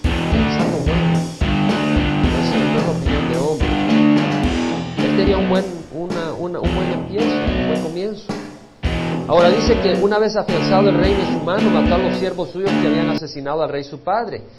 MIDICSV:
0, 0, Header, 1, 3, 480
1, 0, Start_track
1, 0, Tempo, 549451
1, 37, Time_signature, 4, 2, 24, 8
1, 11511, End_track
2, 0, Start_track
2, 0, Title_t, "Overdriven electric guitar"
2, 0, Program_c, 0, 29
2, 42, Note_on_c, 0, 40, 99
2, 49, Note_on_c, 0, 47, 105
2, 53, Note_on_c, 0, 52, 109
2, 271, Note_off_c, 0, 40, 0
2, 274, Note_off_c, 0, 47, 0
2, 276, Note_off_c, 0, 52, 0
2, 280, Note_on_c, 0, 50, 92
2, 286, Note_on_c, 0, 57, 102
2, 293, Note_on_c, 0, 62, 101
2, 510, Note_off_c, 0, 50, 0
2, 512, Note_off_c, 0, 57, 0
2, 514, Note_on_c, 0, 40, 63
2, 516, Note_off_c, 0, 62, 0
2, 516, Note_on_c, 0, 47, 77
2, 706, Note_off_c, 0, 40, 0
2, 707, Note_off_c, 0, 47, 0
2, 759, Note_on_c, 0, 40, 93
2, 767, Note_on_c, 0, 47, 106
2, 769, Note_on_c, 0, 52, 100
2, 988, Note_off_c, 0, 40, 0
2, 992, Note_off_c, 0, 47, 0
2, 993, Note_off_c, 0, 52, 0
2, 1233, Note_on_c, 0, 43, 94
2, 1235, Note_on_c, 0, 50, 113
2, 1245, Note_on_c, 0, 55, 110
2, 1457, Note_off_c, 0, 50, 0
2, 1465, Note_off_c, 0, 43, 0
2, 1468, Note_on_c, 0, 50, 104
2, 1471, Note_off_c, 0, 55, 0
2, 1474, Note_on_c, 0, 57, 97
2, 1477, Note_on_c, 0, 62, 104
2, 1702, Note_off_c, 0, 50, 0
2, 1705, Note_off_c, 0, 57, 0
2, 1707, Note_off_c, 0, 62, 0
2, 1708, Note_on_c, 0, 43, 81
2, 1717, Note_on_c, 0, 50, 101
2, 1722, Note_on_c, 0, 55, 92
2, 1941, Note_off_c, 0, 43, 0
2, 1945, Note_on_c, 0, 40, 102
2, 1947, Note_off_c, 0, 50, 0
2, 1949, Note_off_c, 0, 55, 0
2, 1959, Note_on_c, 0, 47, 93
2, 1959, Note_on_c, 0, 52, 98
2, 2180, Note_off_c, 0, 40, 0
2, 2187, Note_off_c, 0, 47, 0
2, 2187, Note_off_c, 0, 52, 0
2, 2198, Note_on_c, 0, 50, 101
2, 2205, Note_on_c, 0, 57, 96
2, 2209, Note_on_c, 0, 62, 107
2, 2427, Note_off_c, 0, 50, 0
2, 2430, Note_off_c, 0, 57, 0
2, 2432, Note_off_c, 0, 62, 0
2, 2432, Note_on_c, 0, 40, 66
2, 2437, Note_on_c, 0, 47, 72
2, 2623, Note_off_c, 0, 40, 0
2, 2626, Note_off_c, 0, 47, 0
2, 2670, Note_on_c, 0, 40, 86
2, 2677, Note_on_c, 0, 47, 92
2, 2684, Note_on_c, 0, 52, 100
2, 2903, Note_off_c, 0, 40, 0
2, 2907, Note_off_c, 0, 47, 0
2, 2910, Note_off_c, 0, 52, 0
2, 3147, Note_on_c, 0, 43, 88
2, 3157, Note_on_c, 0, 50, 107
2, 3163, Note_on_c, 0, 55, 110
2, 3378, Note_off_c, 0, 50, 0
2, 3382, Note_off_c, 0, 43, 0
2, 3388, Note_off_c, 0, 55, 0
2, 3389, Note_on_c, 0, 50, 99
2, 3391, Note_on_c, 0, 57, 101
2, 3399, Note_on_c, 0, 62, 112
2, 3623, Note_off_c, 0, 50, 0
2, 3625, Note_off_c, 0, 57, 0
2, 3628, Note_off_c, 0, 62, 0
2, 3635, Note_on_c, 0, 43, 84
2, 3641, Note_on_c, 0, 50, 96
2, 3647, Note_on_c, 0, 55, 88
2, 3866, Note_off_c, 0, 43, 0
2, 3869, Note_off_c, 0, 50, 0
2, 3869, Note_on_c, 0, 40, 91
2, 3873, Note_off_c, 0, 55, 0
2, 3873, Note_on_c, 0, 47, 100
2, 3881, Note_on_c, 0, 52, 106
2, 4102, Note_off_c, 0, 40, 0
2, 4106, Note_off_c, 0, 47, 0
2, 4111, Note_off_c, 0, 52, 0
2, 4112, Note_on_c, 0, 40, 64
2, 4116, Note_on_c, 0, 47, 64
2, 4306, Note_off_c, 0, 40, 0
2, 4308, Note_off_c, 0, 47, 0
2, 4347, Note_on_c, 0, 50, 89
2, 4356, Note_on_c, 0, 57, 93
2, 4363, Note_on_c, 0, 62, 95
2, 4584, Note_off_c, 0, 50, 0
2, 4587, Note_on_c, 0, 47, 85
2, 4589, Note_off_c, 0, 57, 0
2, 4593, Note_off_c, 0, 62, 0
2, 4597, Note_on_c, 0, 54, 92
2, 4605, Note_on_c, 0, 59, 83
2, 4825, Note_off_c, 0, 47, 0
2, 4830, Note_off_c, 0, 54, 0
2, 4834, Note_off_c, 0, 59, 0
2, 5801, Note_on_c, 0, 40, 92
2, 5808, Note_on_c, 0, 47, 95
2, 5811, Note_on_c, 0, 52, 109
2, 6020, Note_off_c, 0, 40, 0
2, 6025, Note_off_c, 0, 47, 0
2, 6031, Note_on_c, 0, 40, 65
2, 6035, Note_on_c, 0, 47, 73
2, 6040, Note_off_c, 0, 52, 0
2, 6229, Note_off_c, 0, 40, 0
2, 6232, Note_off_c, 0, 47, 0
2, 6271, Note_on_c, 0, 50, 96
2, 6283, Note_on_c, 0, 57, 95
2, 6283, Note_on_c, 0, 62, 101
2, 6510, Note_off_c, 0, 50, 0
2, 6514, Note_on_c, 0, 47, 77
2, 6517, Note_off_c, 0, 57, 0
2, 6517, Note_off_c, 0, 62, 0
2, 6526, Note_on_c, 0, 54, 85
2, 6529, Note_on_c, 0, 59, 82
2, 6753, Note_off_c, 0, 47, 0
2, 6759, Note_off_c, 0, 54, 0
2, 6760, Note_off_c, 0, 59, 0
2, 7719, Note_on_c, 0, 40, 90
2, 7720, Note_on_c, 0, 47, 98
2, 7729, Note_on_c, 0, 52, 110
2, 7956, Note_off_c, 0, 40, 0
2, 7957, Note_off_c, 0, 47, 0
2, 7961, Note_off_c, 0, 52, 0
2, 7965, Note_on_c, 0, 40, 58
2, 7968, Note_on_c, 0, 47, 72
2, 8159, Note_off_c, 0, 40, 0
2, 8160, Note_off_c, 0, 47, 0
2, 8206, Note_on_c, 0, 50, 85
2, 8211, Note_on_c, 0, 57, 84
2, 8217, Note_on_c, 0, 62, 101
2, 8435, Note_off_c, 0, 50, 0
2, 8438, Note_on_c, 0, 47, 81
2, 8442, Note_off_c, 0, 57, 0
2, 8445, Note_off_c, 0, 62, 0
2, 8446, Note_on_c, 0, 54, 98
2, 8451, Note_on_c, 0, 59, 88
2, 8676, Note_off_c, 0, 47, 0
2, 8679, Note_off_c, 0, 54, 0
2, 8682, Note_off_c, 0, 59, 0
2, 9164, Note_on_c, 0, 50, 101
2, 9164, Note_on_c, 0, 57, 102
2, 9175, Note_on_c, 0, 62, 94
2, 9628, Note_on_c, 0, 40, 95
2, 9631, Note_off_c, 0, 50, 0
2, 9634, Note_on_c, 0, 47, 91
2, 9637, Note_off_c, 0, 57, 0
2, 9641, Note_on_c, 0, 52, 99
2, 9643, Note_off_c, 0, 62, 0
2, 9854, Note_off_c, 0, 40, 0
2, 9858, Note_off_c, 0, 47, 0
2, 9864, Note_on_c, 0, 40, 61
2, 9869, Note_on_c, 0, 47, 74
2, 9875, Note_off_c, 0, 52, 0
2, 10066, Note_off_c, 0, 40, 0
2, 10068, Note_off_c, 0, 47, 0
2, 10114, Note_on_c, 0, 50, 77
2, 10122, Note_on_c, 0, 57, 93
2, 10124, Note_on_c, 0, 62, 92
2, 10344, Note_off_c, 0, 50, 0
2, 10348, Note_on_c, 0, 47, 76
2, 10355, Note_off_c, 0, 57, 0
2, 10356, Note_off_c, 0, 62, 0
2, 10358, Note_on_c, 0, 54, 82
2, 10363, Note_on_c, 0, 59, 95
2, 10587, Note_off_c, 0, 47, 0
2, 10593, Note_off_c, 0, 54, 0
2, 10595, Note_off_c, 0, 59, 0
2, 11064, Note_on_c, 0, 50, 94
2, 11071, Note_on_c, 0, 57, 94
2, 11071, Note_on_c, 0, 62, 105
2, 11511, Note_off_c, 0, 50, 0
2, 11511, Note_off_c, 0, 57, 0
2, 11511, Note_off_c, 0, 62, 0
2, 11511, End_track
3, 0, Start_track
3, 0, Title_t, "Drums"
3, 34, Note_on_c, 9, 46, 64
3, 39, Note_on_c, 9, 36, 119
3, 121, Note_off_c, 9, 46, 0
3, 126, Note_off_c, 9, 36, 0
3, 280, Note_on_c, 9, 36, 126
3, 367, Note_off_c, 9, 36, 0
3, 519, Note_on_c, 9, 38, 116
3, 519, Note_on_c, 9, 46, 59
3, 606, Note_off_c, 9, 38, 0
3, 606, Note_off_c, 9, 46, 0
3, 755, Note_on_c, 9, 36, 109
3, 843, Note_off_c, 9, 36, 0
3, 1000, Note_on_c, 9, 46, 65
3, 1087, Note_off_c, 9, 46, 0
3, 1235, Note_on_c, 9, 36, 103
3, 1323, Note_off_c, 9, 36, 0
3, 1478, Note_on_c, 9, 38, 110
3, 1478, Note_on_c, 9, 46, 57
3, 1565, Note_off_c, 9, 38, 0
3, 1565, Note_off_c, 9, 46, 0
3, 1715, Note_on_c, 9, 36, 108
3, 1802, Note_off_c, 9, 36, 0
3, 1952, Note_on_c, 9, 46, 72
3, 1953, Note_on_c, 9, 36, 114
3, 2039, Note_off_c, 9, 46, 0
3, 2040, Note_off_c, 9, 36, 0
3, 2425, Note_on_c, 9, 38, 106
3, 2425, Note_on_c, 9, 46, 60
3, 2512, Note_off_c, 9, 38, 0
3, 2512, Note_off_c, 9, 46, 0
3, 2673, Note_on_c, 9, 36, 106
3, 2760, Note_off_c, 9, 36, 0
3, 2912, Note_on_c, 9, 46, 60
3, 2999, Note_off_c, 9, 46, 0
3, 3154, Note_on_c, 9, 36, 102
3, 3241, Note_off_c, 9, 36, 0
3, 3395, Note_on_c, 9, 38, 61
3, 3483, Note_off_c, 9, 38, 0
3, 3634, Note_on_c, 9, 38, 91
3, 3721, Note_off_c, 9, 38, 0
3, 3758, Note_on_c, 9, 38, 91
3, 3845, Note_off_c, 9, 38, 0
3, 3873, Note_on_c, 9, 49, 109
3, 3877, Note_on_c, 9, 36, 107
3, 3960, Note_off_c, 9, 49, 0
3, 3964, Note_off_c, 9, 36, 0
3, 4355, Note_on_c, 9, 38, 107
3, 4355, Note_on_c, 9, 46, 52
3, 4443, Note_off_c, 9, 38, 0
3, 4443, Note_off_c, 9, 46, 0
3, 4602, Note_on_c, 9, 36, 102
3, 4689, Note_off_c, 9, 36, 0
3, 4849, Note_on_c, 9, 46, 55
3, 4936, Note_off_c, 9, 46, 0
3, 5329, Note_on_c, 9, 38, 99
3, 5329, Note_on_c, 9, 46, 54
3, 5416, Note_off_c, 9, 38, 0
3, 5416, Note_off_c, 9, 46, 0
3, 5813, Note_on_c, 9, 36, 105
3, 5821, Note_on_c, 9, 46, 60
3, 5900, Note_off_c, 9, 36, 0
3, 5908, Note_off_c, 9, 46, 0
3, 6290, Note_on_c, 9, 38, 96
3, 6290, Note_on_c, 9, 46, 47
3, 6377, Note_off_c, 9, 38, 0
3, 6377, Note_off_c, 9, 46, 0
3, 6530, Note_on_c, 9, 36, 97
3, 6617, Note_off_c, 9, 36, 0
3, 6771, Note_on_c, 9, 46, 58
3, 6858, Note_off_c, 9, 46, 0
3, 7244, Note_on_c, 9, 38, 105
3, 7244, Note_on_c, 9, 46, 53
3, 7331, Note_off_c, 9, 38, 0
3, 7331, Note_off_c, 9, 46, 0
3, 7728, Note_on_c, 9, 36, 109
3, 7732, Note_on_c, 9, 46, 58
3, 7816, Note_off_c, 9, 36, 0
3, 7819, Note_off_c, 9, 46, 0
3, 8200, Note_on_c, 9, 38, 102
3, 8200, Note_on_c, 9, 46, 54
3, 8287, Note_off_c, 9, 38, 0
3, 8287, Note_off_c, 9, 46, 0
3, 8447, Note_on_c, 9, 36, 102
3, 8535, Note_off_c, 9, 36, 0
3, 8689, Note_on_c, 9, 46, 55
3, 8777, Note_off_c, 9, 46, 0
3, 9159, Note_on_c, 9, 38, 103
3, 9159, Note_on_c, 9, 46, 54
3, 9247, Note_off_c, 9, 38, 0
3, 9247, Note_off_c, 9, 46, 0
3, 9644, Note_on_c, 9, 36, 106
3, 9648, Note_on_c, 9, 46, 58
3, 9731, Note_off_c, 9, 36, 0
3, 9735, Note_off_c, 9, 46, 0
3, 10121, Note_on_c, 9, 38, 100
3, 10121, Note_on_c, 9, 46, 48
3, 10208, Note_off_c, 9, 38, 0
3, 10208, Note_off_c, 9, 46, 0
3, 10359, Note_on_c, 9, 36, 99
3, 10446, Note_off_c, 9, 36, 0
3, 10600, Note_on_c, 9, 46, 52
3, 10687, Note_off_c, 9, 46, 0
3, 11065, Note_on_c, 9, 38, 101
3, 11065, Note_on_c, 9, 46, 51
3, 11152, Note_off_c, 9, 38, 0
3, 11152, Note_off_c, 9, 46, 0
3, 11511, End_track
0, 0, End_of_file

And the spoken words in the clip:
Es algo bueno, no es, no es la opinión de hombres. Él tenía un buen, un buen empiezo, un buen comienzo. Ahora dice que una vez afianzado el reino en su mano, mató a los siervos suyos que habían asesinado al rey su padre.